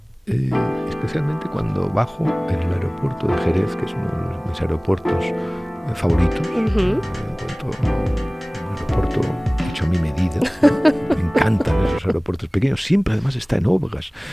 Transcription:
0.51 felt piano E3 A3 B3 D4 G4
2.25 felt piano E3 A3 B3 D4 E4
3.29 felt piano F3 A3 B3 E4 G4
5.05 felt piano F3 A3 B3 E4 A4
6.10 felt piano E3 B3 C4 D4 F#4, kick, closed hi-hat
6.20 felt piano G4
6.31 closed hi-hat
6.44 closed hi-hat
6.67 kick, closed hi-hat
6.79 closed hi-hat
7.03 closed hi-hat
7.14 closed hi-hat
7.39 closed hi-hat
7.49 closed hi-hat
7.72 closed hi-hat
7.83 felt piano E3 B3 C4 D4, kick, closed hi-hat
7.87 felt piano G4
8.06 kick, closed hi-hat
8.17 closed hi-hat
8.41 closed hi-hat
8.55 closed hi-hat
8.77 closed hi-hat
8.89 felt piano E3 A3 C#4 D4 F#4, kick, closed hi-hat
9.11 closed hi-hat
9.23 closed hi-hat
9.46 kick, closed hi-hat
9.58 snare, closed hi-hat
9.82 closed hi-hat
9.94 closed hi-hat
10.18 closed hi-hat
10.62 felt piano E3 A3 C#4 D4 A4
11.35 upright piano A4
11.67 felt piano E3 A3 B3 D4 G4, pipe organ A3 E4 G4 A4, upright piano B4, kick, closed hi-hat
11.89 closed hi-hat

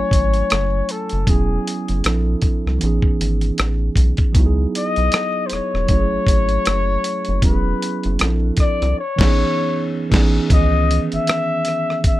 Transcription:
Already playing: tine electric piano F#3 A3 C#4 E4 G#5, muted trumpet C#5
0.11 analog synth bass G#1, kick, closed hi-hat
0.34 closed hi-hat
0.50 analog synth bass F#1, cross-stick, closed hi-hat
0.89 muted trumpet A4, closed hi-hat
1.09 analog synth bass F#1, closed hi-hat
1.26 analog synth bass E1, tine electric piano F#3 B3 C#4 E4 G#4, muted trumpet G#4, kick, closed hi-hat
1.67 closed hi-hat
1.88 analog synth bass F#1, closed hi-hat
2.04 analog synth bass A#1, tine electric piano F3 C4 D4 E4 A4, cross-stick, closed hi-hat
2.42 analog synth bass C2, kick, closed hi-hat
2.67 analog synth bass C2, cross-stick
2.79 tine electric piano E3 B3 C#4, closed hi-hat
2.83 analog synth bass A1, tine electric piano D#4 G#4
3.02 analog synth bass G#1, kick
3.21 analog synth bass G#1, closed hi-hat
3.41 closed hi-hat
3.58 analog synth bass A1, cross-stick, closed hi-hat
3.96 analog synth bass B1, kick, closed hi-hat
4.17 kick, closed hi-hat
4.33 analog synth bass C#2, tine electric piano F#3 B3 D#4, kick, closed hi-hat
4.38 tine electric piano E4 F#4
4.46 tine electric piano G#4
4.75 muted trumpet D#5, closed hi-hat
4.96 analog synth bass B1, closed hi-hat
5.12 cross-stick, closed hi-hat
5.46 muted trumpet C5, closed hi-hat
5.52 analog synth bass E1, muted trumpet C#5, cross-stick
5.74 analog synth bass E1, cross-stick
5.86 analog synth bass F#1, tine electric piano F#3 A3 C#4, kick, closed hi-hat
5.92 tine electric piano E4 G4
6.00 tine electric piano G#4
6.13 analog synth bass G#1
6.27 analog synth bass G#1, kick, closed hi-hat
6.49 closed hi-hat
6.65 analog synth bass F#1, cross-stick, closed hi-hat
7.04 closed hi-hat
7.25 analog synth bass F#1, closed hi-hat
7.42 analog synth bass E1, tine electric piano F#3 B3 C#4 E4 G4, muted trumpet B4, kick, closed hi-hat
7.52 tine electric piano G#4
7.82 closed hi-hat
8.03 analog synth bass F#1, closed hi-hat
8.19 analog synth bass A#1, tine electric piano F3 C4 C#4 E4 A4, cross-stick, closed hi-hat
8.27 tine electric piano D4
8.57 analog synth bass C2, muted trumpet D5, kick, cross-stick, closed hi-hat
8.82 analog synth bass C2, cross-stick, closed hi-hat
8.99 muted trumpet C#5
9.16 analog synth bass A1, tine electric piano E3 B3 C#4, kick, crash
9.21 tine electric piano D#4 G#4, snare
10.09 analog synth bass A1, tine electric piano E3 B3 C#4, kick, crash
10.14 tine electric piano D#4 G#4, snare
10.48 analog synth bass C#2, tine electric piano E3 B3 C#4, kick, closed hi-hat
10.53 tine electric piano D#3 G#4, muted trumpet D#5
10.91 closed hi-hat
11.12 analog synth bass G#1, muted trumpet E5, closed hi-hat
11.27 cross-stick, closed hi-hat
11.65 cross-stick, closed hi-hat
11.90 cross-stick
12.04 analog synth bass G#1, muted trumpet E5, kick, closed hi-hat

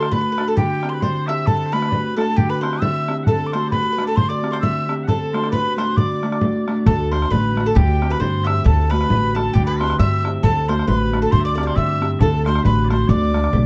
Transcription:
Already playing: harp D3 A3 D4 E4 F#4 A4, mandolin A4, bagpipes C5, tin whistle C6
0.03 bodhran
0.11 harp A2, mandolin B4, bagpipes B4, tin whistle B5, bodhran
0.21 mandolin B4
0.32 mandolin B4
0.38 harp D4 F#4 A4, bodhran
0.47 bagpipes A4, mandolin A4, tin whistle A5
0.56 harp D3, bagpipes G4, mandolin G4, tin whistle G5, bodhran
0.83 harp C4 E4 G4, bodhran
0.89 bagpipes B4, tin whistle C6
0.94 tin whistle B5
1.01 harp D3, bagpipes C5, mandolin C5, tin whistle C6, bodhran
1.26 harp C4 E4 G4, bagpipes E5, mandolin E5, tin whistle E6, bodhran
1.46 harp D3, bagpipes A4, mandolin A4, tin whistle A5, bodhran
1.66 bagpipes C5
1.72 harp A3 D4 F#4, mandolin B4, bagpipes B4, tin whistle B5, bodhran
1.82 bodhran
1.89 harp A2, bagpipes B4 D5, bodhran
2.16 harp A3 D4 F#4, mandolin A4, bagpipes A4, tin whistle A5, bodhran
2.36 harp D3, bagpipes G4, mandolin G4, tin whistle G5, bodhran
2.50 mandolin B4, bagpipes B4, tin whistle B5
2.61 harp C4 E4 G4, mandolin C5, tin whistle C6, bodhran
2.73 bodhran
2.81 harp D3, mandolin E5, bagpipes E5, tin whistle E6, bodhran
3.08 harp C4 E4 G4, bodhran
3.23 bagpipes A4 F#5, tin whistle A5, bodhran
3.28 harp D3, mandolin A4
3.47 tin whistle D6
3.53 harp A3 D4 F#4, mandolin C5, tin whistle C6, bodhran
3.68 bagpipes B4 D5, tin whistle B5
3.72 harp A2, mandolin B4, bodhran
3.83 mandolin B4
3.92 mandolin B4
3.98 harp A3 D4 F#4, bodhran
4.04 mandolin A4, bagpipes D5, tin whistle A5
4.08 bagpipes A4
4.16 harp D3, mandolin C5, bagpipes C5, tin whistle C6, bodhran
4.29 bagpipes D5, mandolin D5, tin whistle D6
4.43 harp C4 E4 G4, bodhran
4.51 mandolin C5 D5, tin whistle C6, bodhran
4.61 harp D3, bagpipes E5, mandolin E5, tin whistle E6, bodhran
4.88 harp C4 E4 G4, bodhran
5.03 bagpipes F#5
5.08 harp D3, bagpipes A4, mandolin A4, tin whistle A5, bodhran
5.33 harp A3 D4 F#4, bagpipes C5, tin whistle C6, bodhran
5.44 bodhran
5.49 harp A2, mandolin B4, bagpipes D5, tin whistle B5, bodhran
5.53 bagpipes B4
5.77 harp A3 D4 F#4, mandolin C5, tin whistle C6, bodhran
5.97 harp D3, bagpipes D5, mandolin D5, tin whistle D6, bodhran
6.23 harp A3 D4 F#4, bodhran
6.32 bodhran
6.41 harp A2, bodhran
6.68 harp A3 D4 F#4, bodhran
6.86 upright bass D2, harp D3, mandolin A4, bagpipes A4, tin whistle A5, bodhran
7.11 harp A3 D4 F#4, mandolin C5, bagpipes C5, tin whistle C6, bodhran
7.22 bodhran
7.30 upright bass A1, harp A3, mandolin B4, bagpipes B4, tin whistle B5, bodhran
7.56 harp A3 D4, bodhran
7.60 harp F#4
7.66 mandolin A4, bagpipes A4, tin whistle A5
7.75 upright bass D2, harp D3, mandolin G4, bagpipes G4, tin whistle G5, bodhran
8.02 harp C4 E4 G4, bodhran
8.10 mandolin B4, bagpipes B4, tin whistle B5, bodhran
8.20 upright bass G2, harp D3, mandolin C5, bagpipes C5, tin whistle C6, bodhran
8.44 harp C4 E4 G4, mandolin E5, bagpipes E5 F#5, tin whistle E6, bodhran
8.64 upright bass D2, harp D3, mandolin A4, bagpipes A4, tin whistle A5, bodhran
8.90 harp A3 D4 F#4, mandolin B4, bagpipes B4, tin whistle B5, bodhran
9.01 bodhran
9.10 upright bass A1, harp A3, bodhran
9.35 harp A3 D4 F#4, mandolin A4, bagpipes A4, tin whistle A5, bodhran
9.53 upright bass D2, harp D3, mandolin G4, bagpipes G4, tin whistle G5, bodhran
9.63 mandolin B4, bagpipes B4 D5, tin whistle B5
9.79 harp C4 E4 G4, tin whistle C6, bodhran
9.90 bodhran
9.99 upright bass G2, harp D3, bagpipes E5, mandolin E5, tin whistle E6, bodhran
10.25 harp C4 E4 G4, bodhran
10.43 upright bass D2, harp D3, mandolin A4, bagpipes A4, tin whistle A5, bodhran
10.68 harp A3 D4 F#4, bagpipes C5, mandolin C5, tin whistle C6, bodhran
10.79 bodhran
10.87 upright bass A1, harp A3, mandolin B4, bagpipes B4, tin whistle B5, bodhran
11.13 harp A3 D4 F#4, bodhran
11.22 mandolin A4, bagpipes A4, tin whistle A5
11.31 upright bass D2, harp D3, bagpipes C5, mandolin C5, tin whistle C6, bodhran
11.40 bagpipes D5 E5
11.45 mandolin D5, tin whistle D6
11.55 harp C4 E4 G4, mandolin D5, bodhran
11.63 bagpipes C5, mandolin D5
11.67 tin whistle C6, bodhran
11.75 upright bass G2, harp D3, bagpipes E5, mandolin E5, tin whistle E6, bodhran
12.01 harp C4 E4 G4, bodhran
12.20 upright bass D2, harp D3, bagpipes A4, mandolin A4, tin whistle A5, bodhran
12.45 harp A3 D4 F#4, bagpipes C5, mandolin C5, tin whistle C6, bodhran
12.55 bodhran
12.63 upright bass A1, harp A3, bagpipes B4, mandolin B4, tin whistle B5, bodhran
12.84 bagpipes D5
12.88 harp A3 D4 F#4, bagpipes C5, mandolin C5, tin whistle C6, bodhran
13.08 upright bass D2, harp D3, bagpipes D5, mandolin D5, tin whistle D6, bodhran
13.34 harp A3 D4 F#4, bodhran
13.44 bodhran
13.53 upright bass B1, harp A3, bodhran

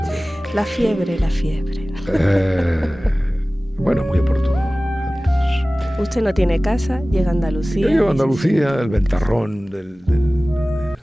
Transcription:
Already playing: 808-style bass D#2, synth keys F3 A#3 D4 D#4 G4, soft synth lead G5
0.09 soft synth lead D#5
0.27 soft synth lead D5
0.45 soft synth lead C5
0.81 synth keys F3 G#3 C4 D4 G4
1.19 808-style bass D1
3.04 808-style bass D1
3.78 synth keys C3 F3 G#3 D4 G4, soft synth lead C#5
4.14 808-style bass C2, synth keys E3 A#3 C4 C#4 G4
4.53 soft synth lead G5
5.26 808-style bass C2, soft synth lead F5
5.64 soft synth lead E5
6.37 808-style bass F#1, synth keys E3 G#3 A#3 C#4 F#4
6.74 808-style bass C#2
7.10 808-style bass F1, synth keys D#3 G3 A3 C4 F4
8.97 808-style bass F1
10.07 808-style bass C2, synth keys D3 D#3 G3 A#3 F4
10.46 soft synth lead D#5

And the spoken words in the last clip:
La fiebre, la fiebre. Eh, bueno, muy oportuno, Santos. Usted no tiene casa, llega a Andalucía. Yo llego a Andalucía, el ventarrón del, del-